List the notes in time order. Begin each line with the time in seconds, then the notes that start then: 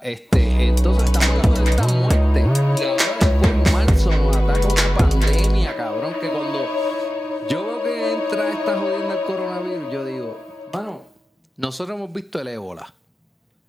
0.33 B1 C#4 D#4 B4, kick, closed hi-hat
0.77 closed hi-hat
0.99 closed hi-hat
1.07 closed hi-hat
1.14 closed hi-hat
1.21 clap, closed hi-hat
1.44 B1, kick, closed hi-hat
1.56 closed hi-hat
1.66 closed hi-hat
1.72 closed hi-hat
1.78 B2, closed hi-hat
1.83 closed hi-hat
1.89 closed hi-hat
2.10 C#2 E4 C#5, closed hi-hat
2.44 C#3
2.55 closed hi-hat
2.77 closed hi-hat
2.99 clap, closed hi-hat
3.21 C#2, kick, clap, closed hi-hat
3.44 C#2, kick, closed hi-hat
3.66 C#2, kick, clap, open hi-hat
3.88 G#1 G#3 F#4 B4, kick, closed hi-hat
4.33 closed hi-hat
4.45 F#1
4.55 closed hi-hat
4.62 closed hi-hat
4.70 closed hi-hat
4.77 clap, closed hi-hat
4.99 G#1, kick, closed hi-hat
5.11 closed hi-hat
5.22 closed hi-hat
5.27 closed hi-hat
5.33 closed hi-hat
5.39 closed hi-hat
5.44 closed hi-hat
5.66 D#4 E4 C#5
7.44 D#4 E4 C#5